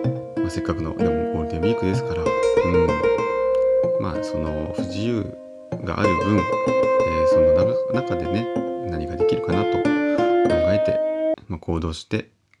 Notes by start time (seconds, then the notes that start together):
Already playing: A#3 C5
0.04 C3
0.37 E4
0.99 G3 A#3
1.63 A#4
1.93 C3
2.26 C5
2.43 A#4
2.57 C5
2.74 A#4
2.88 G3 C5
3.03 A#4
3.18 C5
3.83 F3
4.15 D#4
4.46 D#4
4.78 C4
5.72 F3
6.04 C5
6.21 C5
6.38 C5
6.52 C5
6.66 C4 C5
6.83 C5
7.00 C5
7.31 D#4
7.61 F3
7.94 F4
8.25 F4
8.56 C4
9.20 A4
9.50 F3 F4
9.85 D4
10.18 F4
10.45 C4
10.50 D#4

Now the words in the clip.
まあ、せっかくのでもゴールデンウィークですから、うん、まあその不自由がある分、えーその中でね何ができるかなと考えて、まあ、行動して